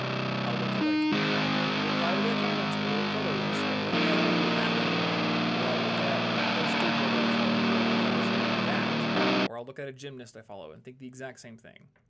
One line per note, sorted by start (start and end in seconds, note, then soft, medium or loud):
0.00 0.77 C2 medium
0.00 0.77 G2 medium
0.00 0.78 C3 medium
0.00 0.78 G3 medium
0.00 1.14 D#4 medium
1.12 3.90 G#2 medium
1.12 3.90 D#3 medium
1.12 3.91 G#3 medium
1.12 3.91 C4 medium
1.12 3.94 D#4 medium
1.12 3.91 G#4 medium
3.93 6.35 A#2 medium
3.93 6.35 F3 medium
3.93 6.35 A#3 medium
3.93 6.38 D#4 medium
3.93 6.36 F4 medium
3.93 6.36 A#4 medium
6.37 9.14 D#2 medium
6.37 9.14 A#2 medium
6.37 9.14 D#3 medium
6.37 9.14 G3 medium
6.37 9.15 A#3 medium
6.37 9.15 D4 medium
9.15 9.47 C2 medium
9.15 9.47 G2 medium
9.15 9.47 C3 medium
9.15 9.47 G3 medium
9.15 9.47 D#4 medium